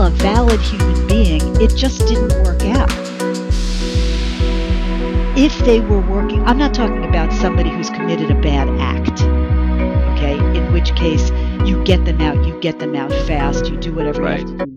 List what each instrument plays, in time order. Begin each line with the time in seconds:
Already playing: 808-style bass B1
0.05 maracas
0.20 marimba F#3 B3 D#4 F#4 B4, soft synth lead C#5, snare, closed hi-hat, maracas
0.35 808-style bass B1, kick, maracas
0.49 snare, clap, closed hi-hat, maracas
0.65 maracas
0.80 808-style bass B1, marimba F#3 B3 D#4 F#4 B4, closed hi-hat, maracas
0.95 maracas
1.10 808-style bass B1, soft synth lead C#5, kick, closed hi-hat, maracas
1.25 closed hi-hat, maracas
1.39 marimba F#3 B3 D#4 F#4 B4, closed hi-hat, maracas
1.54 808-style bass B1, soft synth lead B4, kick, maracas
1.69 closed hi-hat, maracas
1.85 closed hi-hat, maracas
2.00 808-style bass A1, marimba F#4 G#4, soft synth lead A4, closed hi-hat, maracas
2.15 marimba F#3 B3 D#4 F#4 B4, soft synth lead B4, maracas
2.30 808-style bass B1, soft synth lead C#5, kick, closed hi-hat, maracas
2.45 closed hi-hat, maracas
2.60 marimba F#3 B3 D#4 F#4 B4, closed hi-hat, maracas
2.75 808-style bass C#2, soft synth lead C#5, kick, cross-stick, maracas
2.89 snare, clap, closed hi-hat, maracas
3.05 maracas
3.20 marimba F#3 B3 D#4 F#4 B4, soft synth lead B4, closed hi-hat, maracas
3.35 maracas
3.50 808-style bass E1, string section F#3 B3 E4, downlifter
3.80 marimba B3 E4 F#4 B4
3.95 808-style bass G#1
4.40 808-style bass F#1, marimba B3 E4 F#4 B4
4.70 808-style bass E1
5.00 marimba B3 E4 F#4 B4
5.15 808-style bass E1
5.60 808-style bass E1, marimba B3 E4 F#4 C#5
5.90 808-style bass F#1, string section G#3 A3 F#4
6.20 marimba A3 C#4 F#4 G#4
6.35 808-style bass F#1
6.80 808-style bass E1, marimba A3 C#4 F#4 B4
7.10 808-style bass F#1
7.40 marimba A3 C#4 F#4 B4
7.55 808-style bass G#1
8.00 marimba A3 C#4 F#4 G#4
8.30 808-style bass B1, string section F#3 B3 D#4
8.60 marimba B3 D#4 F#4 B4
8.75 808-style bass D#2
9.20 808-style bass C#2, marimba B3 D#4 F#4 B4
9.50 808-style bass B1
9.79 marimba B3 D#4 F#4 C#5
9.95 808-style bass B1
10.40 808-style bass B1, marimba B3 D#4 F#4 B4
10.70 808-style bass B1
11.00 marimba B3 D#4 F#4 B4
11.15 808-style bass B1
11.60 808-style bass A1, marimba B3 D#4 F#4 B4
11.90 808-style bass B1
12.20 marimba B3 D#4 F#4 B4
12.35 808-style bass C#2
12.80 marimba B3 D#4 F#4 B4
13.10 soft synth lead C#5, impact
13.40 marimba F#3 B3 E4 F#4 B4
13.55 soft synth lead B4
14.00 marimba F#4 B4, soft synth lead A4
14.15 marimba F#3 B3 E4 F#4 B4, soft synth lead B4
14.60 marimba F#3 B3 E4 F#4 B4, soft synth lead C#5